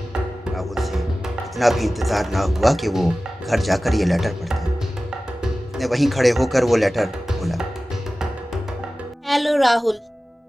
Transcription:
0.00 bombo rim, shekere
0.15 bombo rim, cowbell, djembe slap, djembe tone
0.46 bombo low, cowbell, djembe tone, djembe bass
0.63 djembe tone
0.77 bombo rim, cowbell, djembe slap, djembe tone, shekere
0.92 bombo rim, cowbell, djembe slap, djembe tone, shekere
1.07 bombo low, djembe tone, djembe bass, shekere
1.24 cowbell, djembe slap, shekere
1.38 bombo rim, djembe slap, shekere
1.56 cowbell, djembe slap, shekere
1.70 bombo low, cowbell, djembe slap, djembe bass, shekere
1.79 djembe slap
1.86 djembe tone
2.01 bombo rim, cowbell, djembe tone, djembe bass
2.09 djembe slap
2.17 bombo rim, djembe slap
2.24 djembe slap
2.32 cowbell, djembe slap, djembe tone, djembe bass, shekere
2.47 djembe tone, djembe bass, shekere
2.56 djembe slap
2.63 bombo rim, bombo low, cowbell, djembe slap
2.79 cowbell
2.95 bombo rim, djembe slap, djembe tone, djembe bass, shekere
3.10 cowbell, shekere
3.26 bombo rim, shekere
3.41 cowbell, djembe slap, djembe tone
3.57 bombo low, cowbell, djembe slap, djembe bass, shekere
3.72 djembe slap
3.88 bombo rim, cowbell, djembe tone, djembe bass
4.04 bombo rim
4.19 cowbell, djembe slap, djembe bass, shekere
4.34 djembe tone, shekere
4.50 bombo rim, bombo low, cowbell, djembe slap
4.66 cowbell, djembe bass
4.81 bombo rim, djembe slap, djembe tone, djembe bass, shekere
4.96 cowbell, djembe slap, shekere
5.12 bombo rim, shekere
5.28 cowbell, djembe slap, djembe tone
5.43 bombo low, cowbell, djembe slap, djembe bass, shekere
5.74 cowbell, djembe slap, djembe tone
5.91 bombo rim
6.05 cowbell, djembe slap, djembe bass, shekere
6.21 djembe tone, shekere
6.36 bombo rim, bombo low, cowbell, djembe slap
6.51 cowbell
6.67 bombo rim, djembe slap, djembe tone, shekere
6.83 cowbell, shekere
6.98 bombo rim, shekere
7.13 cowbell, djembe slap, djembe tone
7.28 bombo rim, bombo low, cowbell, djembe slap, djembe bass, shekere
7.45 shekere
7.59 bombo rim, cowbell, djembe slap, djembe tone, shekere
7.75 djembe slap
7.90 bombo rim, cowbell, djembe slap, djembe bass, shekere
8.06 djembe slap, djembe tone
8.21 bombo rim, bombo low, cowbell, djembe slap
8.37 bombo rim, cowbell
8.53 djembe slap, djembe tone, djembe bass
8.68 bombo rim, cowbell, djembe slap
8.84 bombo rim, shekere
8.99 cowbell, djembe slap, djembe tone

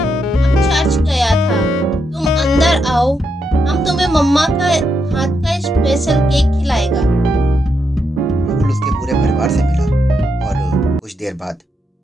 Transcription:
Already playing: C3 G3 F4 A#4 C#5
0.02 A#1 D#4
0.23 G#3
0.34 C2 C#4
0.53 F3 A#3 D#4 G4 G#4 C5
0.66 C#2
0.85 D#3 G#3 C#4 G4 A#4
0.98 D#2
1.29 G2 D#4
1.49 F3 A#3 C#4 D#4 G#4 C5
1.61 F2
1.81 G3 C4 F4 A#4 C#5
1.92 D#2
2.24 C#2 D#4
2.44 C#4
2.55 D2 F3 A#3 D#4 G#4 C5
2.88 D#2
3.20 F2
3.24 G#5
3.42 F#5
3.51 D2 D#3 G#3 C#4 F#4
3.55 G5
3.72 D3 G3 C4 F4 F#5
3.83 D#2
3.87 F5
3.94 D2
4.04 A#1 G#5
4.15 F2 A#5
4.38 G5
4.48 F#2 D3 C4 F4 G4 F5
4.69 D#5
4.79 G2 D3 G3 C4 F4 D5
5.11 F2 D3 G3 C4 F4
5.43 G2
5.64 F4 A#4 D5 F5
5.75 D#2 D#3 G#3 D4 G4
6.07 C2 D3 G3 C4 D4 G4 D5 D#5 G5
6.39 D2
6.70 C#2
6.75 F4 C5 C#5 F5
6.90 F3 A#3 D#4 G4
7.02 A#1
7.25 G4 G5
7.34 C2 F3 A#3 D#4 G4
7.66 C#2
7.97 D#2
8.16 D#3 G#3 C#4 F4
8.29 F2
8.40 C#2
8.48 C2 D#3 G#3 C#4 G4
8.60 G#2 C6
8.82 C#6
8.91 F2 A#5
9.02 C#2
9.11 C2 D#3 G#3 C#4 F4 G#5
9.23 D#2 G5
9.43 C#3 G3 C4 D#4 D#5
9.55 C#2 F5
9.79 G#4
9.87 C2
9.92 C5
10.10 D#5
10.19 A#1 F5
10.41 G5
10.51 C#2 G5
10.55 G#5
10.72 C#3 F#3 B3 F4 B4
10.83 D#2 D#5

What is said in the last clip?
हम चर्च गया था। तुम अंदर आओ। हम तुम्हें मम्मा का हाथ का स्पेशल केक खिलाएगा। राहुल उसके पूरे परिवार से मिला और कुछ देर बाद